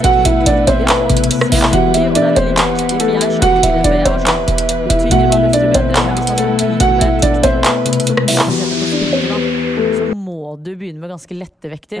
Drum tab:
HH |x-----x-----x-----x-----x-----x-x-x-x-----o-----|x-----x-----x-----x-----x-----x--x--x-----x-----|x-----x-----x-----x-----x-----x--x--x-----x-----|x-----x-----x-----x-----x-----x--x--x-----x-----|
CP |------------------------x--------------------x--|------------------------x-----------------------|------------------------x-----------------------|------------------------x-----------------------|
SD |---------------------------------------r--------|------------------------------------------------|------------------------------------------------|------------------------------------------------|

HH |x-----x-----x-----x-----x-----x-x-x-x-----o-----|------------------------------------------------|
CP |------------------------x--------------------x--|------------------------------------------------|
SD |---------------------------------------r--------|------------------------------------------------|